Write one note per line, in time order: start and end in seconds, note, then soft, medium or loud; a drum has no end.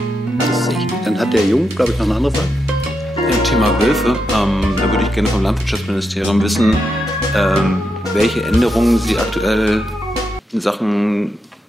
0.00 0.37 A#2 medium
0.00 0.25 G#3 medium
0.00 0.25 G#4 medium
0.27 0.40 B2 soft
0.27 0.40 B3 soft
0.38 0.86 B2 medium
0.38 0.70 G#3 medium
0.38 0.70 B3 medium
0.38 0.70 D4 medium
0.38 0.70 F4 medium
0.38 0.70 A#4 medium
0.38 snare medium
0.38 hi-hat pedal medium
0.38 ride medium
0.43 0.74 D3 medium
0.43 0.74 D4 medium
0.75 0.89 F3 medium
0.75 0.89 F4 medium
0.87 1.35 G#2 medium
0.87 ride medium
0.91 1.22 F#3 medium
0.91 1.22 F#4 medium
1.23 1.32 B2 medium
1.23 1.32 B3 medium
1.36 1.84 F#2 medium
1.36 snare medium
1.36 hi-hat pedal medium
1.36 ride medium
1.71 ride medium
1.85 2.33 B1 medium
1.85 ride medium
2.33 2.81 C#2 loud
2.33 snare medium
2.33 hi-hat pedal medium
2.33 ride medium
2.68 2.83 C5 medium
2.68 ride soft
2.82 3.30 D#2 medium
2.82 3.17 C#5 loud
2.82 ride medium
3.16 3.77 F#3 medium
3.16 3.77 C#4 medium
3.16 3.77 D#4 medium
3.16 3.78 F4 medium
3.16 3.32 F4 medium
3.16 3.78 A#4 medium
3.31 3.78 A#1 medium
3.31 snare medium
3.31 hi-hat pedal medium
3.31 ride medium
3.35 3.66 A#4 medium
3.66 3.80 C#5 loud
3.66 ride soft
3.79 4.27 G#1 medium
3.79 4.10 G#3 medium
3.79 4.10 B3 medium
3.79 4.11 D#4 medium
3.79 4.11 F#4 medium
3.79 4.11 A#4 medium
3.79 4.14 B4 medium
3.79 ride medium
4.15 4.29 C5 loud
4.28 4.76 F#1 loud
4.28 4.63 C#5 medium
4.28 snare medium
4.28 hi-hat pedal medium
4.28 ride medium
4.62 5.23 D5 medium
4.62 kick medium
4.62 ride soft
4.76 5.24 A#1 medium
4.76 5.08 G#3 medium
4.76 5.08 B3 medium
4.76 5.08 D4 medium
4.76 5.08 F4 medium
4.76 5.08 A#4 medium
4.76 ride medium
5.25 5.73 B1 medium
5.25 snare medium
5.25 hi-hat pedal medium
5.25 ride medium
5.60 ride soft
5.74 6.22 F#2 medium
5.74 ride medium
6.23 6.71 F2 medium
6.23 hi-hat pedal medium
6.23 mid tom medium
6.40 mid tom medium
6.56 mid tom medium
6.60 6.74 D#5 medium
6.72 7.20 D#2 medium
6.72 7.03 D#3 medium
6.72 7.03 A#3 medium
6.72 7.03 C#4 medium
6.72 7.04 F#4 medium
6.72 7.59 C#5 loud
6.72 kick medium
6.72 crash medium
7.06 snare soft
7.21 7.69 C#2 medium
7.21 snare medium
7.21 hi-hat pedal medium
7.21 ride medium
7.55 7.69 D#3 medium
7.55 7.69 A#3 medium
7.55 7.69 C#4 medium
7.55 7.70 F#4 medium
7.55 8.06 G#4 loud
7.55 ride medium
7.70 8.17 F#2 medium
8.05 8.55 A#4 medium
8.05 snare soft
8.18 8.66 D#2 medium
8.18 snare medium
8.18 hi-hat pedal soft
8.18 ride medium
8.53 9.04 G#4 medium
8.53 kick medium
8.53 ride medium
8.68 9.15 A#1 medium
9.04 9.14 F#4 medium
9.14 9.64 G#1 medium
9.14 9.18 A4 medium
9.14 snare medium
9.18 9.63 A#4 medium
9.18 hi-hat pedal soft
9.18 ride medium
9.65 10.13 F#1 medium
9.65 10.02 G#4 medium
9.65 ride soft
10.02 10.39 F#4 medium
10.14 10.39 G#1 medium
10.14 snare medium
10.14 hi-hat pedal soft
10.14 ride medium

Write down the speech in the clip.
Das sehe ich nicht. Dann hat der Jung, glaube ich, noch eine andere Frage. Ja, Thema Wölfe. Ähm, da würde ich gerne vom Landwirtschaftsministerium wissen, welche Änderungen Sie aktuell in Sachen